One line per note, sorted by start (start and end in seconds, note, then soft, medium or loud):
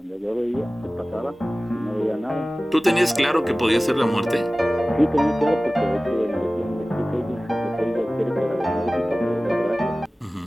0.54 0.77 A#1 medium
0.54 0.78 A#2 medium
0.83 1.06 F1 medium
0.83 1.06 F2 medium
1.13 1.29 F3 soft
1.13 1.29 D4 soft
1.13 1.29 A#4 soft
1.40 1.64 A#1 medium
1.40 1.64 A#2 medium
1.70 1.95 A#2 medium
2.00 2.16 G3 medium
2.00 2.16 D#4 soft
2.00 2.16 A#4 medium
2.29 2.54 D#3 medium
2.58 2.74 G3 soft
2.58 2.74 D#4 soft
2.58 2.74 A#4 medium
2.86 3.11 A#2 medium
2.86 3.04 D4 soft
2.86 3.09 A#4 medium
2.86 3.09 D5 medium
2.86 3.06 G5 medium
3.10 3.16 F5 medium
3.16 3.32 F3 soft
3.16 3.32 D4 soft
3.16 3.32 F4 medium
3.16 3.33 A#4 medium
3.16 3.31 D5 medium
3.32 3.65 F4 medium
3.32 3.65 A4 medium
3.32 3.62 C5 medium
3.44 3.69 F2 medium
3.44 3.61 A3 soft
3.68 3.74 A#4 medium
3.73 3.89 F3 soft
3.73 3.89 A3 soft
3.73 3.89 D#4 soft
3.73 3.91 F4 medium
3.73 3.90 A4 medium
3.73 3.89 C5 medium
3.91 4.01 A4 medium
4.01 4.27 A#2 medium
4.01 4.25 D4 medium
4.01 4.25 F4 medium
4.01 4.22 A#4 medium
4.26 4.54 F4 medium
4.26 4.54 A#4 medium
4.26 4.51 D5 medium
4.32 4.48 F3 soft
4.32 4.48 A#3 soft
4.32 4.48 D4 soft
4.53 4.59 F5 medium
4.59 4.84 F2 medium
4.59 4.77 F4 medium
4.59 4.77 A#4 medium
4.59 4.75 D5 loud
4.78 5.05 A#4 medium
4.78 5.06 D5 medium
4.78 5.03 F5 medium
4.88 5.12 D#1 medium
4.88 5.12 D#2 medium
5.18 5.42 D2 medium
5.18 5.40 D5 medium
5.18 5.40 F5 medium
5.18 5.38 A#5 loud
5.41 5.47 A5 medium
5.46 5.63 F3 soft
5.46 5.63 A#3 soft
5.46 5.64 D4 soft
5.46 5.64 A#4 medium
5.46 5.63 D5 medium
5.46 5.62 F5 medium
5.64 5.74 D5 medium
5.75 6.01 D#2 medium
5.75 5.93 C5 medium
5.75 5.91 F5 loud
5.95 6.03 D#5 medium
6.05 6.21 G3 soft
6.05 6.21 C4 soft
6.05 6.27 G4 medium
6.05 6.27 C5 medium
6.05 6.25 D#5 medium
6.28 6.34 D5 medium
6.33 6.58 F2 medium
6.33 6.51 A3 soft
6.33 7.35 F4 medium
6.33 7.35 A4 medium
6.33 7.23 C5 medium
6.62 6.84 A1 medium
6.62 6.84 A2 medium
6.90 7.13 G1 medium
6.90 7.13 G2 medium
7.20 7.42 A1 medium
7.20 7.42 A2 medium
7.49 7.74 A#2 medium
7.49 7.67 D4 soft
7.49 7.72 A#4 medium
7.49 7.72 D5 medium
7.49 7.70 G5 medium
7.73 7.79 F5 medium
7.78 7.94 F3 soft
7.78 7.94 A#3 soft
7.78 7.95 F4 medium
7.78 7.95 A#4 medium
7.78 7.93 D5 medium
7.95 8.08 E4 medium
7.95 8.28 G4 medium
7.95 8.25 C5 medium
8.07 8.32 C3 medium
8.07 8.25 E4 medium
8.30 8.36 A#4 medium
8.35 8.51 E3 soft
8.35 8.52 G3 soft
8.35 8.52 A#3 soft
8.35 8.58 E4 medium
8.35 8.58 G4 medium
8.35 8.56 C5 medium
8.60 8.65 G5 medium
8.60 8.85 A5 medium
8.64 8.89 F2 medium
8.64 8.82 A3 soft
8.64 8.87 D#5 medium
8.64 8.87 F5 medium
8.88 8.94 G5 medium
8.92 9.09 D#3 soft
8.92 9.10 F3 soft
8.92 9.10 C4 soft
8.92 9.10 A4 medium
8.92 9.10 C5 medium
8.92 9.08 D#5 medium
9.11 9.44 F4 medium
9.11 9.44 A#4 medium
9.11 9.40 D5 medium
9.21 9.46 A#2 medium
9.21 9.39 D4 medium
9.45 9.51 C5 medium
9.49 9.66 F3 soft
9.49 9.66 A#3 soft
9.49 9.73 F4 medium
9.49 9.73 A#4 medium
9.49 9.70 D5 medium
9.73 9.80 D5 medium
9.79 10.05 D#2 medium
9.79 9.97 G3 medium
9.79 10.02 D#5 medium
9.79 10.00 A5 medium
10.02 10.06 G5 medium